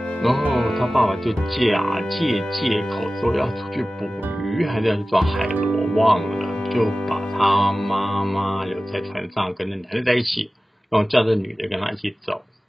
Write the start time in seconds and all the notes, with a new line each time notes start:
Already playing: F2 A3 C5
0.45 F4 A4, frame drum
0.69 B4
0.90 A4, frame drum
1.37 G2 G3 B4, frame drum
2.31 D4 G4
3.26 frame drum
4.23 D4 G4, frame drum
4.72 frame drum
5.21 G2 B3 G4, frame drum
5.28 G3
5.35 B3
5.42 D4
5.49 G4
5.56 D5